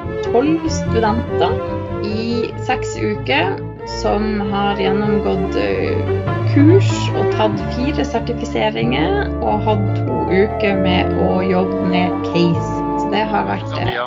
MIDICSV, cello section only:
0, 0, Header, 1, 2, 480
1, 0, Start_track
1, 0, Key_signature, -1, "minor"
1, 0, Tempo, 414365
1, 53, Time_signature, 6, 3, 24, 8
1, 7734, Tempo, 428878
1, 10134, Tempo, 412371
1, 13974, Tempo, 424028
1, 15989, End_track
2, 0, Start_track
2, 0, Title_t, "Cello section"
2, 0, Program_c, 0, 48
2, 55, Note_on_c, 0, 40, 58
2, 147, Note_off_c, 0, 40, 0
2, 294, Note_on_c, 0, 40, 57
2, 387, Note_off_c, 0, 40, 0
2, 525, Note_on_c, 0, 40, 61
2, 618, Note_off_c, 0, 40, 0
2, 769, Note_on_c, 0, 41, 60
2, 862, Note_off_c, 0, 41, 0
2, 1005, Note_on_c, 0, 41, 56
2, 1098, Note_off_c, 0, 41, 0
2, 1242, Note_on_c, 0, 41, 65
2, 1335, Note_off_c, 0, 41, 0
2, 1473, Note_on_c, 0, 43, 65
2, 1566, Note_off_c, 0, 43, 0
2, 1715, Note_on_c, 0, 43, 61
2, 1808, Note_off_c, 0, 43, 0
2, 1952, Note_on_c, 0, 43, 62
2, 2045, Note_off_c, 0, 43, 0
2, 2195, Note_on_c, 0, 43, 62
2, 2288, Note_off_c, 0, 43, 0
2, 2435, Note_on_c, 0, 43, 50
2, 2527, Note_off_c, 0, 43, 0
2, 2680, Note_on_c, 0, 43, 50
2, 2773, Note_off_c, 0, 43, 0
2, 2917, Note_on_c, 0, 45, 45
2, 3009, Note_off_c, 0, 45, 0
2, 3160, Note_on_c, 0, 45, 47
2, 3252, Note_off_c, 0, 45, 0
2, 3400, Note_on_c, 0, 45, 41
2, 3493, Note_off_c, 0, 45, 0
2, 3639, Note_on_c, 0, 49, 51
2, 3732, Note_off_c, 0, 49, 0
2, 3888, Note_on_c, 0, 50, 44
2, 4133, Note_off_c, 0, 50, 0
2, 4138, Note_on_c, 0, 52, 45
2, 4231, Note_off_c, 0, 52, 0
2, 4391, Note_on_c, 0, 46, 57
2, 5031, Note_off_c, 0, 46, 0
2, 5125, Note_on_c, 0, 49, 59
2, 5761, Note_off_c, 0, 49, 0
2, 5839, Note_on_c, 0, 50, 61
2, 6467, Note_off_c, 0, 50, 0
2, 6561, Note_on_c, 0, 43, 81
2, 7179, Note_off_c, 0, 43, 0
2, 7262, Note_on_c, 0, 45, 89
2, 7888, Note_off_c, 0, 45, 0
2, 7971, Note_on_c, 0, 45, 90
2, 8599, Note_off_c, 0, 45, 0
2, 8691, Note_on_c, 0, 50, 65
2, 9327, Note_off_c, 0, 50, 0
2, 9412, Note_on_c, 0, 50, 60
2, 10052, Note_off_c, 0, 50, 0
2, 10143, Note_on_c, 0, 38, 50
2, 10751, Note_off_c, 0, 38, 0
2, 10876, Note_on_c, 0, 45, 52
2, 11473, Note_off_c, 0, 45, 0
2, 11590, Note_on_c, 0, 40, 60
2, 12186, Note_off_c, 0, 40, 0
2, 12306, Note_on_c, 0, 41, 76
2, 12895, Note_off_c, 0, 41, 0
2, 13010, Note_on_c, 0, 43, 69
2, 14402, Note_off_c, 0, 43, 0
2, 14445, Note_on_c, 0, 45, 55
2, 15159, Note_off_c, 0, 45, 0
2, 15172, Note_on_c, 0, 45, 44
2, 15658, Note_off_c, 0, 45, 0
2, 15890, Note_on_c, 0, 46, 53
2, 15981, Note_off_c, 0, 46, 0
2, 15989, End_track
0, 0, End_of_file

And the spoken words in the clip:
tolv studenter i seks uker som har gjennomgått eh, kurs og tatt fire sertifiseringer og hatt to uker med å jobbe med case. Så det har vært ut de har